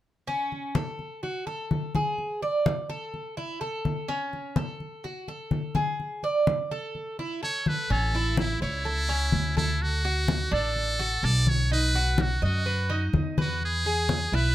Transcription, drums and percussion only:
0, 0, Header, 1, 2, 480
1, 0, Start_track
1, 0, Key_signature, 3, "major"
1, 0, Tempo, 476569
1, 276, Time_signature, 4, 2, 24, 8
1, 14647, End_track
2, 0, Start_track
2, 0, Title_t, "Drums"
2, 284, Note_on_c, 9, 63, 30
2, 384, Note_off_c, 9, 63, 0
2, 525, Note_on_c, 9, 63, 32
2, 625, Note_off_c, 9, 63, 0
2, 756, Note_on_c, 9, 63, 82
2, 857, Note_off_c, 9, 63, 0
2, 997, Note_on_c, 9, 63, 30
2, 1098, Note_off_c, 9, 63, 0
2, 1242, Note_on_c, 9, 63, 31
2, 1343, Note_off_c, 9, 63, 0
2, 1479, Note_on_c, 9, 63, 29
2, 1579, Note_off_c, 9, 63, 0
2, 1721, Note_on_c, 9, 63, 74
2, 1822, Note_off_c, 9, 63, 0
2, 1960, Note_on_c, 9, 63, 68
2, 2061, Note_off_c, 9, 63, 0
2, 2199, Note_on_c, 9, 63, 31
2, 2300, Note_off_c, 9, 63, 0
2, 2442, Note_on_c, 9, 63, 31
2, 2543, Note_off_c, 9, 63, 0
2, 2679, Note_on_c, 9, 63, 88
2, 2779, Note_off_c, 9, 63, 0
2, 2916, Note_on_c, 9, 63, 31
2, 3016, Note_off_c, 9, 63, 0
2, 3160, Note_on_c, 9, 63, 32
2, 3261, Note_off_c, 9, 63, 0
2, 3401, Note_on_c, 9, 63, 31
2, 3501, Note_off_c, 9, 63, 0
2, 3641, Note_on_c, 9, 63, 29
2, 3741, Note_off_c, 9, 63, 0
2, 3879, Note_on_c, 9, 63, 72
2, 3980, Note_off_c, 9, 63, 0
2, 4121, Note_on_c, 9, 63, 31
2, 4222, Note_off_c, 9, 63, 0
2, 4364, Note_on_c, 9, 63, 34
2, 4464, Note_off_c, 9, 63, 0
2, 4592, Note_on_c, 9, 63, 85
2, 4693, Note_off_c, 9, 63, 0
2, 4836, Note_on_c, 9, 63, 31
2, 4937, Note_off_c, 9, 63, 0
2, 5084, Note_on_c, 9, 63, 32
2, 5185, Note_off_c, 9, 63, 0
2, 5316, Note_on_c, 9, 63, 32
2, 5417, Note_off_c, 9, 63, 0
2, 5549, Note_on_c, 9, 63, 72
2, 5650, Note_off_c, 9, 63, 0
2, 5789, Note_on_c, 9, 63, 72
2, 5889, Note_off_c, 9, 63, 0
2, 6039, Note_on_c, 9, 63, 32
2, 6140, Note_off_c, 9, 63, 0
2, 6274, Note_on_c, 9, 63, 33
2, 6375, Note_off_c, 9, 63, 0
2, 6518, Note_on_c, 9, 63, 86
2, 6619, Note_off_c, 9, 63, 0
2, 6760, Note_on_c, 9, 63, 32
2, 6861, Note_off_c, 9, 63, 0
2, 6999, Note_on_c, 9, 63, 32
2, 7100, Note_off_c, 9, 63, 0
2, 7241, Note_on_c, 9, 63, 31
2, 7341, Note_off_c, 9, 63, 0
2, 7486, Note_on_c, 9, 63, 29
2, 7587, Note_off_c, 9, 63, 0
2, 7716, Note_on_c, 9, 63, 68
2, 7817, Note_off_c, 9, 63, 0
2, 7962, Note_on_c, 9, 63, 31
2, 8063, Note_off_c, 9, 63, 0
2, 8196, Note_on_c, 9, 63, 34
2, 8297, Note_off_c, 9, 63, 0
2, 8434, Note_on_c, 9, 63, 88
2, 8535, Note_off_c, 9, 63, 0
2, 8681, Note_on_c, 9, 63, 34
2, 8781, Note_off_c, 9, 63, 0
2, 8915, Note_on_c, 9, 63, 33
2, 9015, Note_off_c, 9, 63, 0
2, 9154, Note_on_c, 9, 63, 32
2, 9255, Note_off_c, 9, 63, 0
2, 9391, Note_on_c, 9, 63, 77
2, 9492, Note_off_c, 9, 63, 0
2, 9644, Note_on_c, 9, 63, 74
2, 9744, Note_off_c, 9, 63, 0
2, 9882, Note_on_c, 9, 63, 33
2, 9982, Note_off_c, 9, 63, 0
2, 10120, Note_on_c, 9, 63, 31
2, 10220, Note_off_c, 9, 63, 0
2, 10357, Note_on_c, 9, 63, 89
2, 10458, Note_off_c, 9, 63, 0
2, 10597, Note_on_c, 9, 63, 33
2, 10697, Note_off_c, 9, 63, 0
2, 10835, Note_on_c, 9, 63, 32
2, 10935, Note_off_c, 9, 63, 0
2, 11077, Note_on_c, 9, 63, 30
2, 11178, Note_off_c, 9, 63, 0
2, 11310, Note_on_c, 9, 63, 30
2, 11411, Note_off_c, 9, 63, 0
2, 11551, Note_on_c, 9, 63, 73
2, 11651, Note_off_c, 9, 63, 0
2, 11795, Note_on_c, 9, 63, 31
2, 11895, Note_off_c, 9, 63, 0
2, 12028, Note_on_c, 9, 63, 33
2, 12128, Note_off_c, 9, 63, 0
2, 12268, Note_on_c, 9, 63, 92
2, 12368, Note_off_c, 9, 63, 0
2, 12506, Note_on_c, 9, 63, 32
2, 12607, Note_off_c, 9, 63, 0
2, 12751, Note_on_c, 9, 63, 34
2, 12852, Note_off_c, 9, 63, 0
2, 12994, Note_on_c, 9, 63, 33
2, 13095, Note_off_c, 9, 63, 0
2, 13230, Note_on_c, 9, 63, 76
2, 13331, Note_off_c, 9, 63, 0
2, 13473, Note_on_c, 9, 63, 72
2, 13573, Note_off_c, 9, 63, 0
2, 13714, Note_on_c, 9, 63, 31
2, 13815, Note_off_c, 9, 63, 0
2, 13954, Note_on_c, 9, 63, 33
2, 14055, Note_off_c, 9, 63, 0
2, 14191, Note_on_c, 9, 63, 86
2, 14292, Note_off_c, 9, 63, 0
2, 14434, Note_on_c, 9, 63, 33
2, 14535, Note_off_c, 9, 63, 0
2, 14647, End_track
0, 0, End_of_file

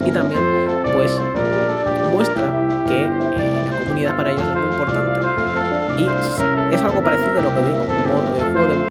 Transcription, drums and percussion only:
0, 0, Header, 1, 2, 480
1, 0, Start_track
1, 0, Key_signature, -1, "major"
1, 0, Tempo, 335196
1, 487, Time_signature, 6, 3, 24, 8
1, 12725, End_track
2, 0, Start_track
2, 0, Title_t, "Drums"
2, 493, Note_on_c, 9, 35, 81
2, 493, Note_on_c, 9, 38, 69
2, 493, Note_on_c, 9, 49, 30
2, 636, Note_off_c, 9, 35, 0
2, 636, Note_off_c, 9, 38, 0
2, 636, Note_off_c, 9, 49, 0
2, 973, Note_on_c, 9, 38, 50
2, 1116, Note_off_c, 9, 38, 0
2, 1216, Note_on_c, 9, 35, 73
2, 1216, Note_on_c, 9, 38, 65
2, 1360, Note_off_c, 9, 35, 0
2, 1360, Note_off_c, 9, 38, 0
2, 1695, Note_on_c, 9, 38, 49
2, 1838, Note_off_c, 9, 38, 0
2, 1930, Note_on_c, 9, 35, 76
2, 1930, Note_on_c, 9, 38, 57
2, 2074, Note_off_c, 9, 35, 0
2, 2074, Note_off_c, 9, 38, 0
2, 2659, Note_on_c, 9, 35, 67
2, 2659, Note_on_c, 9, 38, 58
2, 2802, Note_off_c, 9, 35, 0
2, 2802, Note_off_c, 9, 38, 0
2, 3373, Note_on_c, 9, 35, 76
2, 3373, Note_on_c, 9, 38, 66
2, 3516, Note_off_c, 9, 35, 0
2, 3516, Note_off_c, 9, 38, 0
2, 3852, Note_on_c, 9, 38, 47
2, 3995, Note_off_c, 9, 38, 0
2, 4089, Note_on_c, 9, 35, 66
2, 4089, Note_on_c, 9, 38, 61
2, 4232, Note_off_c, 9, 35, 0
2, 4232, Note_off_c, 9, 38, 0
2, 4579, Note_on_c, 9, 38, 49
2, 4723, Note_off_c, 9, 38, 0
2, 4814, Note_on_c, 9, 35, 70
2, 4814, Note_on_c, 9, 38, 57
2, 4957, Note_off_c, 9, 35, 0
2, 4957, Note_off_c, 9, 38, 0
2, 5535, Note_on_c, 9, 35, 69
2, 5535, Note_on_c, 9, 38, 64
2, 5678, Note_off_c, 9, 35, 0
2, 5678, Note_off_c, 9, 38, 0
2, 6257, Note_on_c, 9, 35, 72
2, 6257, Note_on_c, 9, 38, 67
2, 6257, Note_on_c, 9, 49, 38
2, 6400, Note_off_c, 9, 35, 0
2, 6400, Note_off_c, 9, 38, 0
2, 6400, Note_off_c, 9, 49, 0
2, 6739, Note_on_c, 9, 38, 47
2, 6882, Note_off_c, 9, 38, 0
2, 6979, Note_on_c, 9, 35, 68
2, 6979, Note_on_c, 9, 38, 67
2, 7122, Note_off_c, 9, 35, 0
2, 7122, Note_off_c, 9, 38, 0
2, 7451, Note_on_c, 9, 38, 47
2, 7594, Note_off_c, 9, 38, 0
2, 7692, Note_on_c, 9, 35, 75
2, 7692, Note_on_c, 9, 38, 56
2, 7835, Note_off_c, 9, 35, 0
2, 7835, Note_off_c, 9, 38, 0
2, 8419, Note_on_c, 9, 35, 68
2, 8419, Note_on_c, 9, 38, 58
2, 8562, Note_off_c, 9, 35, 0
2, 8562, Note_off_c, 9, 38, 0
2, 9130, Note_on_c, 9, 35, 74
2, 9130, Note_on_c, 9, 38, 64
2, 9273, Note_off_c, 9, 35, 0
2, 9273, Note_off_c, 9, 38, 0
2, 9608, Note_on_c, 9, 38, 51
2, 9751, Note_off_c, 9, 38, 0
2, 9843, Note_on_c, 9, 35, 73
2, 9843, Note_on_c, 9, 38, 65
2, 9986, Note_off_c, 9, 35, 0
2, 9986, Note_off_c, 9, 38, 0
2, 10329, Note_on_c, 9, 38, 48
2, 10473, Note_off_c, 9, 38, 0
2, 10566, Note_on_c, 9, 35, 77
2, 10566, Note_on_c, 9, 38, 59
2, 10709, Note_off_c, 9, 35, 0
2, 10709, Note_off_c, 9, 38, 0
2, 11284, Note_on_c, 9, 35, 73
2, 11284, Note_on_c, 9, 38, 60
2, 11427, Note_off_c, 9, 35, 0
2, 11427, Note_off_c, 9, 38, 0
2, 11999, Note_on_c, 9, 35, 75
2, 11999, Note_on_c, 9, 38, 70
2, 11999, Note_on_c, 9, 49, 30
2, 12142, Note_off_c, 9, 35, 0
2, 12142, Note_off_c, 9, 38, 0
2, 12142, Note_off_c, 9, 49, 0
2, 12485, Note_on_c, 9, 38, 51
2, 12629, Note_off_c, 9, 38, 0
2, 12725, End_track
0, 0, End_of_file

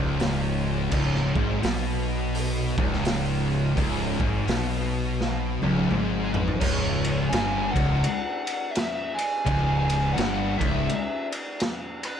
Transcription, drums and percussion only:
0, 0, Header, 1, 2, 480
1, 0, Start_track
1, 0, Key_signature, 4, "minor"
1, 0, Tempo, 710900
1, 631, Time_signature, 4, 2, 24, 8
1, 8235, End_track
2, 0, Start_track
2, 0, Title_t, "Drums"
2, 133, Note_on_c, 9, 46, 61
2, 144, Note_on_c, 9, 38, 117
2, 200, Note_off_c, 9, 46, 0
2, 211, Note_off_c, 9, 38, 0
2, 617, Note_on_c, 9, 49, 98
2, 623, Note_on_c, 9, 36, 103
2, 685, Note_off_c, 9, 49, 0
2, 691, Note_off_c, 9, 36, 0
2, 776, Note_on_c, 9, 38, 33
2, 843, Note_off_c, 9, 38, 0
2, 915, Note_on_c, 9, 36, 113
2, 983, Note_off_c, 9, 36, 0
2, 1101, Note_on_c, 9, 46, 69
2, 1112, Note_on_c, 9, 38, 112
2, 1169, Note_off_c, 9, 46, 0
2, 1180, Note_off_c, 9, 38, 0
2, 1584, Note_on_c, 9, 46, 64
2, 1652, Note_off_c, 9, 46, 0
2, 1876, Note_on_c, 9, 36, 123
2, 1943, Note_off_c, 9, 36, 0
2, 1979, Note_on_c, 9, 38, 31
2, 2047, Note_off_c, 9, 38, 0
2, 2060, Note_on_c, 9, 46, 67
2, 2071, Note_on_c, 9, 38, 117
2, 2127, Note_off_c, 9, 46, 0
2, 2138, Note_off_c, 9, 38, 0
2, 2546, Note_on_c, 9, 36, 100
2, 2549, Note_on_c, 9, 46, 66
2, 2614, Note_off_c, 9, 36, 0
2, 2616, Note_off_c, 9, 46, 0
2, 2836, Note_on_c, 9, 36, 112
2, 2903, Note_off_c, 9, 36, 0
2, 3024, Note_on_c, 9, 46, 74
2, 3034, Note_on_c, 9, 38, 121
2, 3091, Note_off_c, 9, 46, 0
2, 3102, Note_off_c, 9, 38, 0
2, 3517, Note_on_c, 9, 38, 64
2, 3584, Note_off_c, 9, 38, 0
2, 3796, Note_on_c, 9, 48, 75
2, 3863, Note_off_c, 9, 48, 0
2, 3893, Note_on_c, 9, 48, 69
2, 3961, Note_off_c, 9, 48, 0
2, 3988, Note_on_c, 9, 47, 89
2, 4056, Note_off_c, 9, 47, 0
2, 4282, Note_on_c, 9, 43, 113
2, 4349, Note_off_c, 9, 43, 0
2, 4373, Note_on_c, 9, 43, 96
2, 4440, Note_off_c, 9, 43, 0
2, 4464, Note_on_c, 9, 49, 117
2, 4468, Note_on_c, 9, 36, 113
2, 4532, Note_off_c, 9, 49, 0
2, 4535, Note_off_c, 9, 36, 0
2, 4757, Note_on_c, 9, 51, 85
2, 4824, Note_off_c, 9, 51, 0
2, 4946, Note_on_c, 9, 51, 115
2, 4957, Note_on_c, 9, 38, 127
2, 5014, Note_off_c, 9, 51, 0
2, 5025, Note_off_c, 9, 38, 0
2, 5238, Note_on_c, 9, 36, 111
2, 5241, Note_on_c, 9, 51, 76
2, 5306, Note_off_c, 9, 36, 0
2, 5308, Note_off_c, 9, 51, 0
2, 5427, Note_on_c, 9, 51, 113
2, 5494, Note_off_c, 9, 51, 0
2, 5719, Note_on_c, 9, 51, 91
2, 5787, Note_off_c, 9, 51, 0
2, 5910, Note_on_c, 9, 51, 115
2, 5921, Note_on_c, 9, 38, 113
2, 5978, Note_off_c, 9, 51, 0
2, 5989, Note_off_c, 9, 38, 0
2, 6202, Note_on_c, 9, 51, 92
2, 6269, Note_off_c, 9, 51, 0
2, 6391, Note_on_c, 9, 36, 109
2, 6392, Note_on_c, 9, 51, 114
2, 6458, Note_off_c, 9, 36, 0
2, 6459, Note_off_c, 9, 51, 0
2, 6682, Note_on_c, 9, 51, 85
2, 6749, Note_off_c, 9, 51, 0
2, 6871, Note_on_c, 9, 51, 109
2, 6882, Note_on_c, 9, 38, 122
2, 6939, Note_off_c, 9, 51, 0
2, 6949, Note_off_c, 9, 38, 0
2, 7164, Note_on_c, 9, 36, 107
2, 7165, Note_on_c, 9, 51, 78
2, 7231, Note_off_c, 9, 36, 0
2, 7232, Note_off_c, 9, 51, 0
2, 7356, Note_on_c, 9, 51, 97
2, 7423, Note_off_c, 9, 51, 0
2, 7646, Note_on_c, 9, 51, 84
2, 7713, Note_off_c, 9, 51, 0
2, 7833, Note_on_c, 9, 51, 101
2, 7843, Note_on_c, 9, 38, 106
2, 7900, Note_off_c, 9, 51, 0
2, 7911, Note_off_c, 9, 38, 0
2, 8124, Note_on_c, 9, 51, 77
2, 8192, Note_off_c, 9, 51, 0
2, 8235, End_track
0, 0, End_of_file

